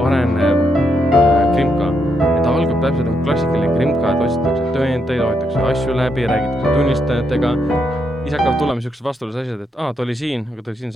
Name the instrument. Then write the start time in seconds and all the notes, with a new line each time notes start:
grand piano
0.06 F2
0.24 A3
0.40 C4 D4 D5
0.59 A3
0.75 C3 E4 E5
0.95 A3
1.12 D2 F4 A4 D5 F5
1.31 D3
1.48 F3
1.67 D3
1.85 A2
2.03 D3
2.20 E2 E4 G#4 B4 E5
2.39 E3
2.58 G#3
2.73 E3
2.93 B2
3.11 E3
3.30 B2 E4 G#4 B4
3.50 E3
3.66 G#3 D5
3.85 E3 E5
4.05 B2 D5 G#5
4.24 E3
4.44 E2 G4 B4 E5
5.18 E3 G3 E4 D5
5.55 C2 G4 C5 E5
6.28 G3 C4 E4 F#5
6.63 D2 F#4 B4 D5
7.34 F#3 B3 D4
7.69 D#2 D#4 B4 F#5
8.39 F#3 B3 D#4 G5